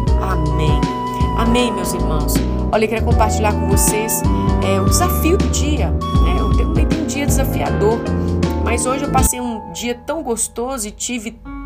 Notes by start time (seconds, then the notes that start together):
0.06 B1 B2 B3 G4 A4 D#5 B5, kick, closed hi-hat
0.30 closed hi-hat
0.46 closed hi-hat
0.67 B2 B3 G4 A4 F#5, kick, closed hi-hat
0.83 snare, closed hi-hat
1.07 closed hi-hat
1.20 A1, kick, closed hi-hat
1.43 B2 B3 G4 A4 D5, closed hi-hat
1.52 D#5
1.58 closed hi-hat
1.83 A1, snare, closed hi-hat
1.99 A1, closed hi-hat
2.20 closed hi-hat
2.35 B1, snare, closed hi-hat
2.59 closed hi-hat
2.73 closed hi-hat
2.97 D#2, closed hi-hat
3.10 E2 E3 B3 F#4 G4 D5 F#5, kick, closed hi-hat
3.34 closed hi-hat
3.45 B5
3.50 A5, closed hi-hat
3.71 E3 B3 F#4 G4 D5, kick, closed hi-hat
3.87 snare, closed hi-hat
4.11 closed hi-hat
4.24 G2 B5, kick, closed hi-hat
4.47 E3 B3 F#4 G4 D5, kick, closed hi-hat
4.62 D6, closed hi-hat
4.87 kick, snare, closed hi-hat
5.03 D2, closed hi-hat
5.25 closed hi-hat
5.40 snare, closed hi-hat
5.63 closed hi-hat
5.77 closed hi-hat
6.01 C#6, closed hi-hat
6.13 A#1 A#2 A#3 C4 C#4 G#4, kick, closed hi-hat
6.38 closed hi-hat
6.51 kick, closed hi-hat
6.75 A#2 A#3 C#4 G#4 C5, kick, closed hi-hat
6.91 C5 F5, snare, closed hi-hat
7.14 C#5 G5, closed hi-hat
7.28 G#1 D#5 G#5, kick, snare, closed hi-hat
7.51 C5 F5, closed hi-hat
7.65 D#3 A#3 C#4 F4 F#4 C5, closed hi-hat
7.69 D#2 G4
7.90 F2, snare, closed hi-hat
8.05 F2 G4 D#5, closed hi-hat
8.28 closed hi-hat
8.43 D#2 F4 C#5, snare, closed hi-hat
8.66 D#4 C5, closed hi-hat
8.81 A4, open hi-hat
9.04 A1, closed hi-hat
9.17 B1 B2 A3 C#4 D4 A4, kick, closed hi-hat, crash